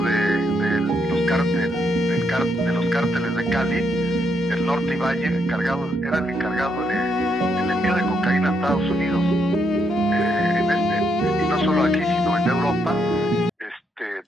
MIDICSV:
0, 0, Header, 1, 4, 480
1, 0, Start_track
1, 0, Key_signature, -6, "minor"
1, 0, Tempo, 840336
1, 518, Time_signature, 3, 2, 24, 8
1, 1480, Tempo, 877193
1, 3880, Tempo, 845070
1, 7582, End_track
2, 0, Start_track
2, 0, Title_t, "Violin"
2, 0, Program_c, 0, 40
2, 0, Note_on_c, 0, 68, 45
2, 492, Note_off_c, 0, 68, 0
2, 516, Note_on_c, 0, 70, 53
2, 971, Note_off_c, 0, 70, 0
2, 992, Note_on_c, 0, 70, 51
2, 1471, Note_off_c, 0, 70, 0
2, 1479, Note_on_c, 0, 70, 44
2, 1949, Note_off_c, 0, 70, 0
2, 1952, Note_on_c, 0, 70, 39
2, 3274, Note_off_c, 0, 70, 0
2, 3413, Note_on_c, 0, 66, 45
2, 4858, Note_on_c, 0, 61, 46
2, 4867, Note_off_c, 0, 66, 0
2, 5333, Note_on_c, 0, 63, 53
2, 5342, Note_off_c, 0, 61, 0
2, 5559, Note_off_c, 0, 63, 0
2, 5562, Note_on_c, 0, 65, 53
2, 6274, Note_on_c, 0, 66, 56
2, 6283, Note_off_c, 0, 65, 0
2, 6514, Note_on_c, 0, 63, 64
2, 6522, Note_off_c, 0, 66, 0
2, 6745, Note_off_c, 0, 63, 0
2, 6748, Note_on_c, 0, 65, 56
2, 6992, Note_on_c, 0, 66, 56
2, 7000, Note_off_c, 0, 65, 0
2, 7233, Note_off_c, 0, 66, 0
2, 7237, Note_on_c, 0, 68, 50
2, 7582, Note_off_c, 0, 68, 0
2, 7582, End_track
3, 0, Start_track
3, 0, Title_t, "Felt piano"
3, 0, Program_c, 1, 0
3, 0, Control_c, 1, 64, 127
3, 0, Note_on_c, 1, 37, 46
3, 0, Note_on_c, 1, 44, 41
3, 0, Note_on_c, 1, 56, 37
3, 0, Note_on_c, 1, 61, 39
3, 0, Note_on_c, 1, 65, 39
3, 0, Note_on_c, 1, 68, 55
3, 0, Note_on_c, 1, 70, 61
3, 33, Note_off_c, 1, 56, 0
3, 33, Note_on_c, 1, 56, 44
3, 160, Note_off_c, 1, 61, 0
3, 160, Note_on_c, 1, 61, 39
3, 161, Note_off_c, 1, 65, 0
3, 161, Note_on_c, 1, 65, 43
3, 228, Note_off_c, 1, 56, 0
3, 257, Note_off_c, 1, 68, 0
3, 267, Note_off_c, 1, 61, 0
3, 268, Note_off_c, 1, 65, 0
3, 278, Note_off_c, 1, 44, 0
3, 278, Note_on_c, 1, 44, 40
3, 399, Note_on_c, 1, 61, 36
3, 400, Note_on_c, 1, 65, 37
3, 469, Note_off_c, 1, 44, 0
3, 506, Note_off_c, 1, 61, 0
3, 507, Note_off_c, 1, 65, 0
3, 510, Note_on_c, 1, 80, 72
3, 518, Note_on_c, 1, 39, 46
3, 527, Control_c, 1, 64, 0
3, 530, Note_off_c, 1, 37, 0
3, 531, Note_off_c, 1, 70, 0
3, 620, Control_c, 1, 64, 127
3, 633, Note_off_c, 1, 39, 0
3, 638, Note_on_c, 1, 58, 40
3, 644, Note_on_c, 1, 70, 44
3, 744, Note_off_c, 1, 58, 0
3, 747, Note_off_c, 1, 70, 0
3, 755, Note_on_c, 1, 53, 39
3, 877, Note_on_c, 1, 58, 37
3, 882, Note_on_c, 1, 70, 40
3, 946, Note_off_c, 1, 53, 0
3, 967, Note_off_c, 1, 80, 0
3, 995, Note_on_c, 1, 78, 54
3, 1093, Note_off_c, 1, 58, 0
3, 1095, Note_off_c, 1, 70, 0
3, 1115, Note_on_c, 1, 58, 29
3, 1116, Note_on_c, 1, 70, 36
3, 1224, Note_off_c, 1, 58, 0
3, 1225, Note_off_c, 1, 70, 0
3, 1238, Note_on_c, 1, 46, 37
3, 1362, Note_on_c, 1, 58, 34
3, 1367, Note_on_c, 1, 70, 36
3, 1433, Note_off_c, 1, 46, 0
3, 1459, Note_off_c, 1, 78, 0
3, 1471, Note_off_c, 1, 58, 0
3, 1474, Note_off_c, 1, 70, 0
3, 1475, Note_on_c, 1, 75, 51
3, 1488, Note_on_c, 1, 53, 37
3, 1612, Note_on_c, 1, 58, 28
3, 1613, Note_on_c, 1, 70, 30
3, 1675, Note_off_c, 1, 53, 0
3, 1714, Note_off_c, 1, 58, 0
3, 1714, Note_off_c, 1, 70, 0
3, 1721, Note_on_c, 1, 46, 31
3, 1849, Note_on_c, 1, 58, 27
3, 1851, Note_on_c, 1, 70, 30
3, 1912, Note_off_c, 1, 46, 0
3, 1935, Note_off_c, 1, 75, 0
3, 1953, Note_off_c, 1, 58, 0
3, 1955, Note_off_c, 1, 70, 0
3, 1958, Note_on_c, 1, 77, 44
3, 1964, Note_on_c, 1, 37, 36
3, 1969, Control_c, 1, 64, 0
3, 2062, Control_c, 1, 64, 127
3, 2080, Note_off_c, 1, 37, 0
3, 2083, Note_on_c, 1, 58, 27
3, 2089, Note_on_c, 1, 70, 31
3, 2192, Note_off_c, 1, 58, 0
3, 2195, Note_off_c, 1, 70, 0
3, 2211, Note_on_c, 1, 53, 29
3, 2330, Note_on_c, 1, 58, 24
3, 2331, Note_on_c, 1, 70, 26
3, 2402, Note_off_c, 1, 53, 0
3, 2547, Note_off_c, 1, 58, 0
3, 2548, Note_off_c, 1, 70, 0
3, 2577, Note_on_c, 1, 58, 25
3, 2577, Note_on_c, 1, 70, 26
3, 2681, Note_off_c, 1, 58, 0
3, 2681, Note_off_c, 1, 70, 0
3, 2700, Note_on_c, 1, 49, 27
3, 2823, Note_on_c, 1, 58, 25
3, 2823, Note_on_c, 1, 70, 28
3, 2886, Note_off_c, 1, 49, 0
3, 2925, Note_off_c, 1, 58, 0
3, 2925, Note_off_c, 1, 70, 0
3, 2936, Note_on_c, 1, 53, 29
3, 3048, Note_on_c, 1, 58, 26
3, 3053, Note_on_c, 1, 70, 29
3, 3126, Note_off_c, 1, 53, 0
3, 3147, Note_off_c, 1, 77, 0
3, 3158, Note_off_c, 1, 58, 0
3, 3160, Note_off_c, 1, 70, 0
3, 3179, Note_on_c, 1, 49, 27
3, 3302, Note_on_c, 1, 58, 26
3, 3305, Note_on_c, 1, 70, 27
3, 3367, Note_off_c, 1, 49, 0
3, 3405, Note_off_c, 1, 58, 0
3, 3406, Note_off_c, 1, 70, 0
3, 3408, Note_on_c, 1, 75, 57
3, 3417, Note_on_c, 1, 35, 40
3, 3421, Control_c, 1, 64, 0
3, 3513, Control_c, 1, 64, 127
3, 3529, Note_off_c, 1, 35, 0
3, 3533, Note_on_c, 1, 63, 32
3, 3533, Note_on_c, 1, 71, 33
3, 3638, Note_off_c, 1, 63, 0
3, 3638, Note_off_c, 1, 71, 0
3, 3650, Note_on_c, 1, 54, 31
3, 3766, Note_on_c, 1, 63, 30
3, 3769, Note_on_c, 1, 71, 35
3, 3837, Note_off_c, 1, 54, 0
3, 3981, Note_off_c, 1, 63, 0
3, 3983, Note_off_c, 1, 71, 0
3, 4002, Note_on_c, 1, 63, 32
3, 4008, Note_on_c, 1, 71, 33
3, 4100, Note_off_c, 1, 75, 0
3, 4111, Note_off_c, 1, 63, 0
3, 4115, Note_off_c, 1, 71, 0
3, 4123, Note_on_c, 1, 73, 54
3, 4125, Note_on_c, 1, 42, 33
3, 4245, Note_on_c, 1, 63, 31
3, 4247, Note_on_c, 1, 71, 35
3, 4318, Note_off_c, 1, 42, 0
3, 4348, Note_off_c, 1, 73, 0
3, 4354, Note_off_c, 1, 63, 0
3, 4354, Note_off_c, 1, 71, 0
3, 4366, Note_on_c, 1, 54, 39
3, 4368, Note_on_c, 1, 71, 57
3, 4479, Note_off_c, 1, 71, 0
3, 4483, Note_on_c, 1, 63, 35
3, 4488, Note_on_c, 1, 71, 35
3, 4559, Note_off_c, 1, 54, 0
3, 4593, Note_off_c, 1, 63, 0
3, 4596, Note_off_c, 1, 71, 0
3, 4608, Note_on_c, 1, 42, 36
3, 4723, Note_on_c, 1, 63, 31
3, 4728, Note_on_c, 1, 71, 34
3, 4800, Note_off_c, 1, 42, 0
3, 4833, Note_off_c, 1, 63, 0
3, 4836, Note_off_c, 1, 71, 0
3, 4850, Note_on_c, 1, 37, 48
3, 4851, Note_on_c, 1, 70, 58
3, 4858, Control_c, 1, 64, 0
3, 4944, Control_c, 1, 64, 127
3, 4965, Note_off_c, 1, 37, 0
3, 4968, Note_on_c, 1, 68, 40
3, 4973, Note_on_c, 1, 65, 37
3, 5076, Note_off_c, 1, 68, 0
3, 5079, Note_off_c, 1, 65, 0
3, 5092, Note_on_c, 1, 53, 41
3, 5203, Note_on_c, 1, 65, 38
3, 5204, Note_on_c, 1, 68, 44
3, 5282, Note_off_c, 1, 53, 0
3, 5307, Note_off_c, 1, 70, 0
3, 5315, Note_off_c, 1, 68, 0
3, 5323, Note_on_c, 1, 68, 60
3, 5423, Note_off_c, 1, 65, 0
3, 5452, Note_off_c, 1, 68, 0
3, 5453, Note_on_c, 1, 65, 38
3, 5460, Note_on_c, 1, 68, 39
3, 5559, Note_off_c, 1, 65, 0
3, 5563, Note_off_c, 1, 68, 0
3, 5580, Note_on_c, 1, 44, 42
3, 5700, Note_on_c, 1, 65, 38
3, 5704, Note_on_c, 1, 68, 44
3, 5766, Note_off_c, 1, 44, 0
3, 5803, Note_off_c, 1, 65, 0
3, 5805, Note_off_c, 1, 68, 0
3, 5817, Note_on_c, 1, 53, 45
3, 5930, Note_on_c, 1, 68, 46
3, 5931, Note_on_c, 1, 65, 41
3, 6004, Note_off_c, 1, 53, 0
3, 6036, Note_off_c, 1, 68, 0
3, 6037, Note_off_c, 1, 65, 0
3, 6043, Note_on_c, 1, 44, 43
3, 6169, Note_on_c, 1, 65, 40
3, 6169, Note_on_c, 1, 68, 46
3, 6235, Note_off_c, 1, 44, 0
3, 6274, Note_off_c, 1, 65, 0
3, 6274, Note_off_c, 1, 68, 0
3, 6282, Note_on_c, 1, 39, 58
3, 6283, Note_on_c, 1, 70, 69
3, 6294, Control_c, 1, 64, 0
3, 6381, Control_c, 1, 64, 127
3, 6397, Note_off_c, 1, 39, 0
3, 6397, Note_on_c, 1, 63, 45
3, 6400, Note_on_c, 1, 65, 44
3, 6504, Note_off_c, 1, 63, 0
3, 6506, Note_off_c, 1, 65, 0
3, 6515, Note_on_c, 1, 54, 41
3, 6636, Note_on_c, 1, 65, 44
3, 6637, Note_on_c, 1, 63, 42
3, 6705, Note_off_c, 1, 54, 0
3, 6850, Note_off_c, 1, 63, 0
3, 6850, Note_off_c, 1, 65, 0
3, 6869, Note_on_c, 1, 63, 39
3, 6875, Note_on_c, 1, 65, 44
3, 6969, Note_off_c, 1, 70, 0
3, 6978, Note_off_c, 1, 63, 0
3, 6981, Note_off_c, 1, 65, 0
3, 6990, Note_on_c, 1, 46, 45
3, 6993, Note_on_c, 1, 78, 71
3, 7118, Note_on_c, 1, 63, 36
3, 7119, Note_on_c, 1, 65, 42
3, 7185, Note_off_c, 1, 46, 0
3, 7218, Note_off_c, 1, 78, 0
3, 7225, Note_off_c, 1, 63, 0
3, 7226, Note_off_c, 1, 65, 0
3, 7238, Note_on_c, 1, 54, 39
3, 7240, Note_on_c, 1, 77, 70
3, 7359, Note_on_c, 1, 65, 41
3, 7360, Note_on_c, 1, 63, 34
3, 7434, Note_off_c, 1, 54, 0
3, 7470, Note_off_c, 1, 63, 0
3, 7470, Note_off_c, 1, 65, 0
3, 7480, Note_on_c, 1, 46, 35
3, 7582, Note_off_c, 1, 46, 0
3, 7582, Note_off_c, 1, 77, 0
3, 7582, End_track
4, 0, Start_track
4, 0, Title_t, "Cello"
4, 0, Program_c, 2, 42
4, 0, Note_on_c, 2, 53, 45
4, 496, Note_off_c, 2, 53, 0
4, 514, Note_on_c, 2, 53, 48
4, 969, Note_off_c, 2, 53, 0
4, 989, Note_on_c, 2, 53, 49
4, 1469, Note_off_c, 2, 53, 0
4, 1473, Note_on_c, 2, 53, 48
4, 1946, Note_off_c, 2, 53, 0
4, 1960, Note_on_c, 2, 53, 36
4, 3278, Note_off_c, 2, 53, 0
4, 3412, Note_on_c, 2, 54, 40
4, 3879, Note_on_c, 2, 59, 46
4, 3888, Note_off_c, 2, 54, 0
4, 4124, Note_on_c, 2, 58, 44
4, 4132, Note_off_c, 2, 59, 0
4, 4361, Note_on_c, 2, 56, 48
4, 4369, Note_off_c, 2, 58, 0
4, 4599, Note_on_c, 2, 54, 49
4, 4607, Note_off_c, 2, 56, 0
4, 4850, Note_on_c, 2, 53, 47
4, 4858, Note_off_c, 2, 54, 0
4, 5079, Note_off_c, 2, 53, 0
4, 5082, Note_on_c, 2, 53, 49
4, 5326, Note_on_c, 2, 56, 57
4, 5334, Note_off_c, 2, 53, 0
4, 6277, Note_off_c, 2, 56, 0
4, 6280, Note_on_c, 2, 54, 50
4, 6739, Note_on_c, 2, 53, 55
4, 6747, Note_off_c, 2, 54, 0
4, 7224, Note_on_c, 2, 51, 54
4, 7232, Note_off_c, 2, 53, 0
4, 7466, Note_off_c, 2, 51, 0
4, 7469, Note_on_c, 2, 53, 51
4, 7582, Note_off_c, 2, 53, 0
4, 7582, End_track
0, 0, End_of_file